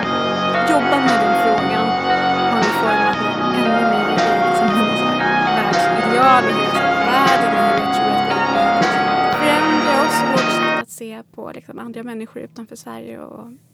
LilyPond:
<<
  \new Staff \with { instrumentName = "Glockenspiel" } { \time 3/4 \key b \lydian \tempo 4 = 116 dis'''4 eis'''4 dis'''8 cis'''8 | dis'''4 eis'''8 dis'''8 eis'''8 dis'''8 | dis'''4 eis'''4 dis'''8 cis'''8 | dis'''4 eis'''8 dis'''8 eis'''8 dis'''8 |
dis'''4 eis'''4 dis'''8 cis'''8 | dis'''4 eis'''8 dis'''8 eis'''8 dis'''8 | dis'''4 eis'''4 dis'''8 cis'''8 | }
  \new Staff \with { instrumentName = "Violin" } { \time 3/4 \key b \lydian dis''4 eis''8 fis''8 eis''4 | fis''2 ais''8 gis''8 | dis''8 dis''8 eis''8 fis''8 eis''4 | dis''4 gis''8 fis''8 eis''8 fis''8 |
cis''8 dis''8 eis''8 fis''8 eis''8 eis''8 | fis''4 ais''8 eis''8 fis''4 | ais''2 dis''4 | }
  \new Staff \with { instrumentName = "Clean electric guitar" } { \time 3/4 \key b \lydian fis,4 fis'8 cis'8 fis'8 cis'8 | fis,4 fis'8 cis'8 fis'8 cis'8 | b,,4 dis'8 fis8 dis'8 fis8 | b,,4 dis'8 fis8 dis'8 fis8 |
cis,4 cis'8 gis8 cis'8 gis8 | cis,4 cis'8 gis8 cis'8 gis8 | dis,8 dis'8 dis8 ais,8 dis8 dis'8 | }
  \new Staff \with { instrumentName = "String section" } { \clef bass \time 3/4 \key b \lydian << { fis'2.~ | fis'2.~ | fis'2.~ | fis'2.~ |
fis'2.~ | fis'2. | eis2. | } \\ { <cis ais>2.~ | <cis ais>2. | <dis b>2.~ | <dis b>2. |
<cis gis>2.~ | <cis gis>2. | <dis ais>2. | } >> }
  \new Staff \with { instrumentName = "Fingered electric bass" } { \clef bass \time 3/4 \key b \lydian fis,,2. | fis,,2. | b,,,2. | b,,,2. |
cis,,2. | cis,,2. | dis,,2 r4 | }
  \new DrumStaff \with { instrumentName = "Drums" } \drummode { \time 3/4 <bd cymr>4 cymr4 <cymr sn>4 | <bd cymr>4 cymr4 sn8 cymr8 | <bd cymr>4 cymr4 <cymr sn>4 | <bd cymr>4 cymr4 <cymr sn>8 cymr8 |
bd4 cymr4 <cymr sn>4 | <bd cymr>4 cymr4 sn8 cymr8 | <cymc bd>8 cymr8 cymr4 <cymr sn>4 | }
>>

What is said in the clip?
jobba med den frågan har nog format mig ännu mer i liksom mina så här världsideal och hur jag ser på världen och hur jag tror att vi behöver liksom förändra oss och vårt sätt att se på liksom andra människor utanför Sverige och,